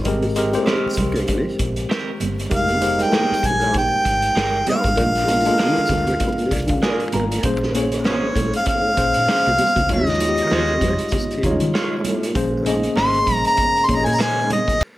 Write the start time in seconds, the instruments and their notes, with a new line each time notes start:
0.05 fingered electric bass G#1, tine electric piano G#3 C4 G4 A#4, kick, closed hi-hat, muted conga, low conga
0.22 closed hi-hat
0.36 tine electric piano G#3 C4 G4 A#4, closed hi-hat, high conga
0.53 tine electric piano G#3 C4 G4 C5, closed hi-hat
0.66 clean electric guitar C4 G4 A#4, snare, muted conga, high conga
0.86 muted fingered electric bass stroke
0.96 fingered electric bass C2, kick, closed hi-hat, muted conga, low conga
1.16 closed hi-hat
1.27 kick, closed hi-hat, high conga
1.59 fingered electric bass A#1, kick, closed hi-hat, muted conga
1.76 closed hi-hat
1.89 clean electric guitar C4 G4 A#4, snare, muted conga
2.20 fingered electric bass G1, closed hi-hat, high conga, low conga
2.39 closed hi-hat
2.50 fingered electric bass F1, tine electric piano G#3 D#4 G4 A#4, kick, closed hi-hat, muted conga, low conga
2.55 harmonica F5
2.68 closed hi-hat
2.81 tine electric piano G#3 D#4 G4 C5, closed hi-hat, muted conga, high conga
2.98 tine electric piano G3 G#3 D#4 A#4, closed hi-hat
3.03 harmonica G5
3.12 clean electric guitar D#4 G#4 A#4, snare, muted conga, high conga
3.31 muted fingered electric bass stroke
3.43 fingered electric bass A#1, kick, closed hi-hat, muted conga, low conga
3.47 harmonica G#5
3.61 closed hi-hat
3.74 harmonica G5, kick, closed hi-hat, muted conga, high conga
4.05 fingered electric bass G#1, kick, closed hi-hat, muted conga
4.22 closed hi-hat
4.35 fingered electric bass G1, clean electric guitar D#4 G#4 A#4, snare, muted conga
4.67 harmonica F5, closed hi-hat, muted conga, high conga, low conga
4.84 fingered electric bass G#1, kick, closed hi-hat
4.97 fingered electric bass A#1, tine electric piano G#3 D4 F4 A#4, kick, closed hi-hat, low conga
5.15 snare, closed hi-hat
5.27 tine electric piano G#3 D4 F4 A#4, closed hi-hat, muted conga, high conga
5.45 tine electric piano G#3 D4 F4 A4, closed hi-hat
5.54 tine electric piano A#4
5.58 clean electric guitar D4 G#4 A#4, snare, high conga
5.76 muted fingered electric bass stroke, closed hi-hat
5.89 fingered electric bass D2, kick, closed hi-hat, muted conga, low conga
6.07 closed hi-hat
6.20 kick, closed hi-hat, muted conga, high conga
6.39 closed hi-hat
6.51 fingered electric bass C2, tine electric piano D5, kick, closed hi-hat, muted conga
6.68 tine electric piano F5, kick, closed hi-hat
6.82 clean electric guitar D4 G#4 A#4, tine electric piano G#5, snare, muted conga
7.00 closed hi-hat
7.12 fingered electric bass G#1, tine electric piano A#5, closed hi-hat, high conga, low conga
7.32 closed hi-hat
7.43 fingered electric bass A#1, tine electric piano A#3 C#4 G#4 C5, kick, closed hi-hat, muted conga, low conga
7.63 snare
7.74 tine electric piano A#3 C#4 G#4 C#5, closed hi-hat, high conga
7.92 closed hi-hat
8.04 fingered electric bass G#1, clean electric guitar C#4 G#4 C5, harmonica C#5, snare, muted conga, high conga
8.35 fingered electric bass A#1, kick, closed hi-hat, muted conga, low conga
8.53 harmonica F5, closed hi-hat
8.66 harmonica F5, kick, closed hi-hat, muted conga, high conga
8.96 fingered electric bass A#1, tine electric piano A#3 C#4 G#4 C5, kick, closed hi-hat
9.14 fingered electric bass A#2, closed hi-hat
9.28 clean electric guitar C#4 G#4 C5, muted fingered electric bass stroke, snare
9.46 fingered electric bass C2, closed hi-hat
9.58 closed hi-hat, high conga, low conga
9.76 fingered electric bass C#2, kick, closed hi-hat
9.89 fingered electric bass D#2, tine electric piano G#3 D#4 F4 C#5, harmonica D#5, kick, closed hi-hat, muted conga, low conga
10.07 snare, closed hi-hat
10.20 tine electric piano G#3 D#4 F4 F#4, closed hi-hat, muted conga, high conga
10.29 tine electric piano G4
10.38 closed hi-hat
10.50 fingered electric bass D#2, clean electric guitar F4 G#4 C#5, snare, high conga
10.81 fingered electric bass F2, kick, closed hi-hat, muted conga, low conga
10.99 closed hi-hat
11.12 kick, closed hi-hat, muted conga, high conga
11.31 closed hi-hat
11.43 fingered electric bass D#2, tine electric piano G3 D#4 F4 C#5, kick, closed hi-hat, muted conga
11.51 tine electric piano G#3
11.60 fingered electric bass D#3, closed hi-hat
11.74 clean electric guitar F4 G#4 C#5, snare
12.04 closed hi-hat, high conga, low conga
12.23 closed hi-hat
12.35 fingered electric bass A#1, tonewheel organ C#3 G#3 A#3, tine electric piano A#3 C#4 G#4 C5, kick, closed hi-hat, muted conga, low conga
12.66 tine electric piano A#3 C#4 G#4 D#5, closed hi-hat, muted conga, high conga
12.83 closed hi-hat
12.96 fingered electric bass G#1, clean electric guitar C#4 G#4 C5, harmonica C6, snare, muted conga, high conga
13.14 closed hi-hat
13.26 fingered electric bass A#1, kick, closed hi-hat, muted conga, low conga
13.45 harmonica A#5, closed hi-hat
13.57 kick, closed hi-hat, high conga
13.76 closed hi-hat
13.86 fingered electric bass A#1, tine electric piano A#3 C#4 G#4 C#5, harmonica C6, kick, closed hi-hat, muted conga
13.95 tine electric piano D#5, harmonica A#5
14.05 fingered electric bass A#2, harmonica G#5, closed hi-hat
14.15 clean electric guitar C#4, harmonica A#5
14.19 clean electric guitar G#4 C5, harmonica G#5, snare, muted conga
14.50 harmonica D#5, closed hi-hat, muted conga, high conga, low conga
14.68 kick, closed hi-hat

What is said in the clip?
auch nicht äh, zugänglich. Ne? Und ähm, Ja, und, dann, und diese Rules of Recognition, sage ich mal, die äh, haben eine äh, gewisse Gültigkeit im Rechtssystem, aber ähm, die ist, ähm,